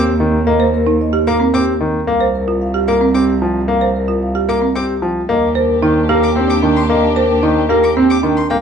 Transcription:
Already playing: cello D#2, grand piano C4, vibraphone G4
0.20 grand piano D#3
0.47 grand piano A#3, vibraphone D#5
0.60 marimba C5
0.74 vibraphone A#4
0.87 marimba D#4
1.01 vibraphone D#5
1.13 marimba G4
1.27 grand piano A#3, vibraphone A#4, violin D6
1.40 marimba C4
1.54 grand piano C4, vibraphone G4, violin D6
1.80 grand piano D#3
2.07 cello C2, grand piano A#3, vibraphone F5
2.21 marimba C5
2.35 vibraphone A#4
2.48 marimba F4
2.61 vibraphone F5
2.74 marimba G4
2.88 grand piano A#3, vibraphone A#4, violin D6
3.01 marimba C4
3.14 grand piano C4, vibraphone G4, violin D6
3.42 grand piano F3, vibraphone G5
3.68 grand piano A#3, vibraphone F5
3.81 marimba C5
3.96 vibraphone A#4
4.08 marimba F4
4.23 vibraphone F5
4.35 marimba G4
4.49 grand piano A#3, vibraphone A#4, violin D6
4.62 marimba C4
4.76 grand piano C4, vibraphone G4, violin D6
5.02 grand piano F3, vibraphone G5
5.29 cello D#2, grand piano A#3, string section D4 G4, vibraphone D#5
5.55 vibraphone A#4, marimba C5
5.82 grand piano D#3, marimba D#4, vibraphone D#5
6.09 grand piano A#3, marimba G4, vibraphone A#4
6.23 violin D6
6.36 marimba C4, grand piano C4, vibraphone G4
6.50 violin D6
6.62 grand piano D#3, marimba D4, vibraphone G5
6.76 violin C6
6.90 grand piano A#3, vibraphone D#5
7.16 vibraphone A#4, marimba C5
7.43 grand piano D#3, marimba D#4
7.69 grand piano A#3, marimba G4, vibraphone A#4
7.84 violin D6
7.97 grand piano C4, marimba C4, vibraphone G4
8.10 violin D6
8.23 grand piano D#3, marimba D4, vibraphone G5
8.37 violin C6
8.50 cello C2, grand piano A#3, string section C4 F4, vibraphone F5, violin G5

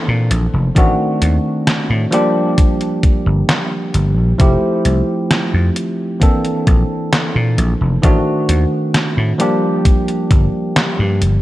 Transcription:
Already playing: tine electric piano E3 A#3 C4 D4 A4
0.08 slap bass A#2
0.31 slap bass A#1, closed hi-hat
0.54 slap bass F1
0.75 slap bass A1, tine electric piano D#3 A3 C4 D4 F#4, kick, closed hi-hat
1.22 slap bass D#2, closed hi-hat
1.67 snare, closed hi-hat
1.90 slap bass A2
2.11 tine electric piano F3 G3 A#3 D4 G4, closed hi-hat
2.58 kick, closed hi-hat
2.81 closed hi-hat
3.03 kick, closed hi-hat
3.26 slap bass G1
3.49 snare, closed hi-hat
3.94 slap bass G1, closed hi-hat
4.17 slap bass A#1
4.38 slap bass F1, tine electric piano F3 A3 C4 E4 G4, kick, closed hi-hat
4.85 slap bass C2, closed hi-hat
5.31 snare, closed hi-hat
5.54 slap bass F2
5.76 closed hi-hat
6.20 tine electric piano E3 A#3 C4 D4 A4, kick, closed hi-hat
6.45 closed hi-hat
6.67 slap bass A#1, kick, closed hi-hat
7.13 snare, closed hi-hat
7.35 slap bass A#2
7.58 slap bass A#1, closed hi-hat
7.81 slap bass F1
8.02 slap bass A1, tine electric piano D#3 A3 C4 D4 F#4, kick, closed hi-hat
8.49 slap bass D#2, closed hi-hat
8.94 snare, closed hi-hat
9.17 slap bass A2
9.38 tine electric piano F3 G3 A#3 D4 G4, closed hi-hat
9.85 kick, closed hi-hat
10.08 closed hi-hat
10.31 slap bass G1, kick, closed hi-hat
10.76 snare, closed hi-hat
10.99 slap bass G2
11.22 slap bass G1, closed hi-hat

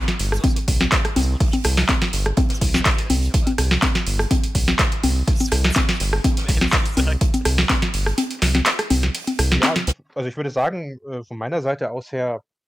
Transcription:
0.08 snare, closed hi-hat
0.19 analog synth bass G1, closed hi-hat, open hi-hat
0.32 cross-stick, closed hi-hat
0.43 kick, closed hi-hat, high conga
0.56 closed hi-hat
0.68 analog synth bass C2, kick, closed hi-hat, open hi-hat
0.80 snare, closed hi-hat, high conga
0.92 kick, snare, clap, closed hi-hat
1.05 cross-stick, closed hi-hat
1.16 analog synth bass C2, closed hi-hat, open hi-hat, high conga
1.40 kick, closed hi-hat, open hi-hat
1.53 closed hi-hat, high conga
1.64 analog synth bass C2, cross-stick, closed hi-hat, open hi-hat
1.77 snare
1.88 kick, snare, clap, closed hi-hat, high conga
2.01 snare, closed hi-hat
2.13 analog synth bass G1, snare, closed hi-hat, open hi-hat
2.26 cross-stick, closed hi-hat
2.37 kick, closed hi-hat, high conga
2.50 snare, closed hi-hat
2.61 analog synth bass C2, kick, closed hi-hat, open hi-hat
2.74 snare, high conga
2.85 kick, snare, clap, closed hi-hat
2.98 closed hi-hat
3.10 analog synth bass C2, closed hi-hat, open hi-hat, high conga
3.22 closed hi-hat
3.34 kick, closed hi-hat
3.47 closed hi-hat, high conga
3.58 analog synth bass C2, cross-stick, closed hi-hat, open hi-hat
3.71 snare
3.82 kick, snare, clap, closed hi-hat, high conga
3.95 snare, closed hi-hat
4.06 analog synth bass G1, closed hi-hat, open hi-hat
4.19 cross-stick, closed hi-hat
4.31 kick, closed hi-hat, high conga
4.43 closed hi-hat
4.55 analog synth bass C2, kick, closed hi-hat, open hi-hat
4.68 snare, closed hi-hat, high conga
4.79 kick, snare, clap, closed hi-hat
4.92 closed hi-hat
5.03 analog synth bass C2, closed hi-hat, open hi-hat, high conga
5.27 kick, closed hi-hat, open hi-hat
5.40 closed hi-hat, high conga
5.51 analog synth bass C2, cross-stick, closed hi-hat, open hi-hat
5.64 snare
5.76 kick, snare, clap, closed hi-hat, high conga
5.88 snare, closed hi-hat
6.00 analog synth bass G1, snare, closed hi-hat, open hi-hat
6.13 cross-stick
6.24 kick, closed hi-hat, high conga
6.37 snare, closed hi-hat
6.48 analog synth bass C2, kick, closed hi-hat, open hi-hat
6.61 snare, closed hi-hat, high conga
6.73 kick, snare, clap, closed hi-hat
6.86 closed hi-hat
6.97 analog synth bass C2, closed hi-hat, open hi-hat, high conga
7.10 closed hi-hat
7.21 kick, closed hi-hat
7.34 closed hi-hat, high conga
7.45 analog synth bass C2, cross-stick, closed hi-hat, open hi-hat
7.58 snare
7.69 kick, snare, clap, closed hi-hat, high conga
7.82 snare, closed hi-hat
7.94 analog synth bass G1, closed hi-hat, open hi-hat
8.06 cross-stick, closed hi-hat
8.18 closed hi-hat, high conga
8.31 closed hi-hat
8.42 analog synth bass C2, snare, closed hi-hat, open hi-hat
8.55 snare, closed hi-hat, high conga
8.66 snare, clap, closed hi-hat
8.79 cross-stick, closed hi-hat
8.90 analog synth bass C2, closed hi-hat, open hi-hat, high conga
9.03 snare, closed hi-hat
9.14 closed hi-hat, open hi-hat
9.27 closed hi-hat, high conga
9.39 analog synth bass C2, cross-stick, closed hi-hat, open hi-hat
9.52 snare, closed hi-hat
9.63 snare, clap, closed hi-hat, high conga
9.76 snare, closed hi-hat
9.87 analog synth bass C2, snare, closed hi-hat, open hi-hat

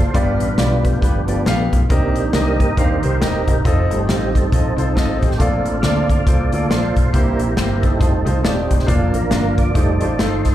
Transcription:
Already playing: fingered electric bass F#1, tonewheel organ F4 A4 C5
0.14 fingered electric bass G1, grand piano G2 B3 F4 G4 D5, tonewheel organ D4 F4 B4, kick, closed hi-hat
0.40 fingered electric bass A1, closed hi-hat
0.57 fingered electric bass B1, grand piano B3 F4 G4 D5, snare, closed hi-hat
0.84 tonewheel organ F3 A3 B3 D4 G4, kick, closed hi-hat
1.02 fingered electric bass G1, grand piano B3 F4 G4 B4, kick, closed hi-hat
1.27 grand piano B3 F4 G4 D5, closed hi-hat
1.45 fingered electric bass A#1, grand piano B3 F4 G4 F5, snare, closed hi-hat
1.72 fingered electric bass B1, tonewheel organ F4, kick, closed hi-hat
1.89 fingered electric bass C2, grand piano C3 C4 G4 A#4 D#5, tonewheel organ D#3 A#3 D4 D#4 G4, kick, closed hi-hat
2.16 fingered electric bass A#1, closed hi-hat
2.33 fingered electric bass C2, grand piano C4 G4 A#4 D#5, tonewheel organ G4 A#4 D#5, snare, closed hi-hat
2.60 kick, closed hi-hat
2.77 fingered electric bass D#2, tonewheel organ D#3 A#3 D4 D#4 G4 C5, grand piano C4 G4 A#4 F5, kick, closed hi-hat
3.03 fingered electric bass C2, grand piano C4 G4 A#4 C5, closed hi-hat
3.21 fingered electric bass D#1, grand piano C4 G4 A#4 D#5, tonewheel organ D#4 G4 A#4, snare, closed hi-hat
3.47 fingered electric bass E1, kick, closed hi-hat
3.65 fingered electric bass F1, grand piano C4 F4 A4 D#5, tonewheel organ C4 D#4 A4, kick, closed hi-hat
3.90 fingered electric bass G1, tonewheel organ G3 A3 D#4, closed hi-hat
4.00 tonewheel organ C4 D#4 G4
4.07 fingered electric bass A1, grand piano C4 F4 A4 D#5, snare, closed hi-hat
4.35 tonewheel organ C4 D#4 A4, kick, closed hi-hat
4.52 fingered electric bass A#1, grand piano C4 F4 A4 D#5, kick, closed hi-hat
4.76 fingered electric bass C2, grand piano C4 F4 A4 C5, closed hi-hat
4.95 fingered electric bass G#1, grand piano C4 F4 A4 D#5, kick, snare, closed hi-hat
5.21 fingered electric bass A1, tonewheel organ G4, kick, closed hi-hat
5.31 snare
5.37 fingered electric bass A#1, tonewheel organ A3 C4 D4 F4 A4, grand piano A#3 F4 A4, kick, closed hi-hat
5.41 grand piano A#2 D5
5.65 fingered electric bass A1, closed hi-hat
5.82 fingered electric bass D2, grand piano A#3 F4 A4 D5, tonewheel organ A4 D5 F5, snare, closed hi-hat
6.10 tonewheel organ A3 C4 D4, kick, closed hi-hat
6.26 fingered electric bass C2, grand piano A#3 F4 A4 C5, tonewheel organ F4 A4 D5, kick, closed hi-hat
6.52 fingered electric bass D2, grand piano A#3 F4 A4 D5, closed hi-hat
6.69 fingered electric bass A#1, grand piano A#3 F4 A4 D5, tonewheel organ F4 A4 C5, snare, closed hi-hat
6.96 fingered electric bass B1, kick, closed hi-hat
7.13 fingered electric bass C2, grand piano C3 A#3 E4 G4 C5, tonewheel organ E3 A#3 D4 E4 G4 A#4, kick, closed hi-hat
7.39 fingered electric bass A#1, closed hi-hat
7.49 tonewheel organ E4 G4 A#4
7.56 fingered electric bass G1, grand piano A#3 E4 G4 C5, snare, closed hi-hat
7.83 tonewheel organ C4 D#4 A4, kick, closed hi-hat
7.99 fingered electric bass F1, tonewheel organ G3 A3 D#4, grand piano A3 D#4 F4 C5, kick, closed hi-hat
8.25 fingered electric bass C2, grand piano A3 D#4 F4 C5, closed hi-hat
8.43 fingered electric bass D#1, grand piano A3 D#4 F4 D5, tonewheel organ C4 D#4 G4, snare, closed hi-hat
8.71 fingered electric bass E1, kick, closed hi-hat
8.79 snare
8.86 fingered electric bass F1, tonewheel organ F3 A#3 D4 F4 A4, grand piano A#3 D4 F4 D5, kick, closed hi-hat
9.14 fingered electric bass A1, tonewheel organ D4 F4 A#4, closed hi-hat
9.30 fingered electric bass G1, grand piano A#3 D4 F4 D5, snare, closed hi-hat
9.58 tonewheel organ D5, kick, closed hi-hat
9.74 fingered electric bass F1, tonewheel organ G3 A3 D#4 A4 D5, grand piano A3 D#4 F4 C5, kick, closed hi-hat
10.00 fingered electric bass A1, grand piano A3 D#4 F4 C5, closed hi-hat
10.18 fingered electric bass G1, grand piano A3 D#4 F4 A4, tonewheel organ D#4 A4 C5, snare, closed hi-hat
10.45 kick, snare, closed hi-hat

